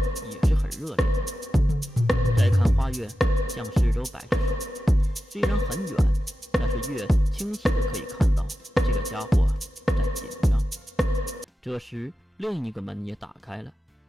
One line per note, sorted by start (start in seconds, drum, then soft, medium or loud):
0.03 cabasa soft
0.16 cabasa medium
0.31 cabasa soft
0.43 kick loud
0.43 cabasa soft
0.59 cabasa soft
0.72 cabasa medium
0.87 cabasa soft
0.99 kick loud
0.99 cross-stick medium
0.99 cabasa soft
1.14 cabasa soft
1.27 cabasa medium
1.42 cabasa soft
1.54 kick medium
1.54 high tom medium
1.54 cabasa soft
1.69 high tom soft
1.69 cabasa soft
1.83 cabasa medium
1.96 mid tom medium
1.96 cabasa soft
2.10 kick medium
2.10 cross-stick loud
2.10 mid tom medium
2.10 cabasa soft
2.25 mid tom medium
2.25 cabasa soft
2.37 mid tom medium
2.37 cabasa medium
2.52 mid tom medium
2.52 cabasa soft
2.65 kick loud
2.65 cabasa soft
2.81 cabasa soft
2.94 cabasa medium
3.09 cabasa soft
3.21 kick loud
3.21 cross-stick loud
3.21 cabasa soft
3.37 cabasa soft
3.49 cabasa medium
3.65 cabasa soft
3.76 kick medium
3.76 cabasa soft
3.92 cabasa soft
4.05 cabasa medium
4.20 cabasa soft
4.32 kick loud
4.32 cross-stick loud
4.32 cabasa soft
4.47 cabasa soft
4.61 cabasa medium
4.75 cabasa soft
4.88 kick loud
4.88 cabasa soft
5.03 cabasa soft
5.16 cabasa medium
5.31 cabasa soft
5.43 kick loud
5.43 cross-stick loud
5.43 cabasa soft
5.59 cabasa soft
5.72 cabasa medium
5.87 cabasa soft
5.99 kick loud
5.99 cabasa soft
6.15 cabasa soft
6.27 cabasa medium
6.42 cabasa soft
6.54 kick medium
6.54 cross-stick loud
6.54 cabasa soft
6.70 cabasa soft
6.83 cabasa medium
6.98 cabasa soft
7.10 kick loud
7.10 cabasa soft
7.26 cabasa soft
7.39 cabasa medium
7.54 cabasa soft
7.65 kick loud
7.65 cross-stick loud
7.65 cabasa soft
7.82 cabasa soft
7.94 cabasa medium
8.09 cabasa soft
8.21 kick loud
8.21 cabasa soft
8.37 cabasa soft
8.50 cabasa medium
8.65 cabasa soft
8.77 kick loud
8.77 cross-stick loud
8.77 cabasa soft
8.93 cabasa soft
9.05 cabasa medium
9.20 cabasa soft
9.32 kick loud
9.32 cabasa soft
9.48 cabasa soft
9.61 cabasa medium
9.76 cabasa soft
9.88 kick loud
9.88 cross-stick medium
9.88 cabasa soft
10.04 cabasa soft
10.16 cabasa medium
10.31 cabasa soft
10.43 kick medium
10.43 cabasa soft
10.59 cabasa soft
10.72 cabasa medium
10.87 cabasa soft
10.99 kick loud
10.99 cross-stick medium
10.99 cabasa soft
11.15 cabasa soft
11.28 cabasa medium